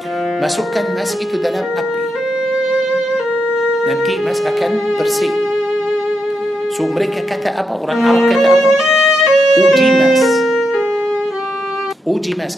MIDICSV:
0, 0, Header, 1, 2, 480
1, 0, Start_track
1, 0, Tempo, 1084991
1, 14, Time_signature, 4, 2, 24, 8
1, 494, Tempo, 1045296
1, 1454, Tempo, 1006711
1, 1934, Tempo, 941915
1, 2894, Tempo, 909091
1, 4814, Tempo, 1018676
1, 5294, Tempo, 1232033
1, 5752, End_track
2, 0, Start_track
2, 0, Title_t, "Viola"
2, 0, Program_c, 0, 41
2, 12, Note_on_c, 0, 65, 42
2, 14, Note_on_c, 0, 53, 35
2, 238, Note_off_c, 0, 65, 0
2, 239, Note_off_c, 0, 53, 0
2, 253, Note_on_c, 0, 70, 44
2, 487, Note_on_c, 0, 68, 41
2, 492, Note_off_c, 0, 70, 0
2, 724, Note_on_c, 0, 70, 48
2, 730, Note_off_c, 0, 68, 0
2, 969, Note_off_c, 0, 70, 0
2, 970, Note_on_c, 0, 72, 56
2, 1447, Note_on_c, 0, 70, 58
2, 1451, Note_off_c, 0, 72, 0
2, 1927, Note_on_c, 0, 68, 58
2, 1930, Note_off_c, 0, 70, 0
2, 3582, Note_off_c, 0, 68, 0
2, 3845, Note_on_c, 0, 58, 63
2, 3847, Note_on_c, 0, 70, 76
2, 4068, Note_off_c, 0, 58, 0
2, 4069, Note_off_c, 0, 70, 0
2, 4084, Note_on_c, 0, 73, 76
2, 4318, Note_on_c, 0, 75, 85
2, 4320, Note_off_c, 0, 73, 0
2, 4561, Note_off_c, 0, 75, 0
2, 4566, Note_on_c, 0, 73, 86
2, 4813, Note_on_c, 0, 72, 81
2, 4814, Note_on_c, 0, 60, 62
2, 4816, Note_off_c, 0, 73, 0
2, 5030, Note_off_c, 0, 60, 0
2, 5043, Note_on_c, 0, 70, 70
2, 5045, Note_off_c, 0, 72, 0
2, 5287, Note_on_c, 0, 68, 63
2, 5293, Note_off_c, 0, 70, 0
2, 5520, Note_on_c, 0, 67, 57
2, 5521, Note_off_c, 0, 68, 0
2, 5752, Note_off_c, 0, 67, 0
2, 5752, End_track
0, 0, End_of_file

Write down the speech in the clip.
masukkan emas itu dalam api. Nanti emas akan bersih. So mereka kata apa? Orang Arab kata apa? Uji emas. Uji emas.